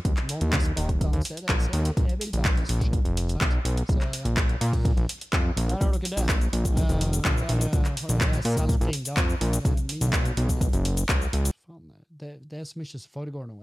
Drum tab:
HH |xxoxxxoxxxoxx-ox|xxoxxxoxxxoxx-ox|xxoxxxoxxxoxx-ox|xxoxxxoxxxoxx-ox|
SH |----------------|----------------|----------------|xx-xxx-xxx-xxx-x|
CP |-x--x-------x---|----x-------x---|-x--x-------x---|----x-------x---|
BD |o---o--oo---o---|o---o--oo---o---|o---o--oo---o---|o---o--oo---o---|

HH |xxoxxxoxxxoxx-ox|xxoxxxoxxxoxx-ox|
SH |xx-xxx-xxx-xxx-x|xx-xxx-xxx-xxx-x|
CP |-x--x-------x---|----x-------x---|
BD |o---o--oo---o---|o---o--oo---o---|